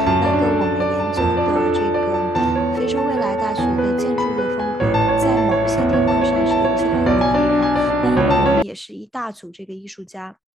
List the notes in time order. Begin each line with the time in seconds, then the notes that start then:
0.06 F#2 A5
0.25 D5
0.33 D4
0.43 A4
0.61 A5
0.80 D5
1.00 A5
1.17 F2 A5
1.37 D5
1.46 D4
1.56 A4
1.75 A5
1.94 D5
2.14 A5
2.35 E2 A5
2.55 C#5
2.77 A4
2.97 A5
3.17 C#5
3.38 A5
3.58 E2 G#5
3.78 B4
3.98 G#4
4.18 B5
4.38 B4
4.59 G#5
4.80 A1 C#5
4.94 A5
5.08 C#5
5.22 E4
5.37 A5
5.51 C#5
5.65 E4
5.78 E2
5.93 E2 C#5
6.07 A5
6.21 C#5
6.36 E4
6.51 A5
6.65 C#5
6.79 E4
6.92 E2
7.06 B1 D5
7.21 G#5
7.34 D4 D5
7.49 D4
7.63 G#5
7.76 D5
7.89 D4
8.03 B2
8.17 C#2 C#5
8.30 A5
8.45 C#4 C#5
8.57 E4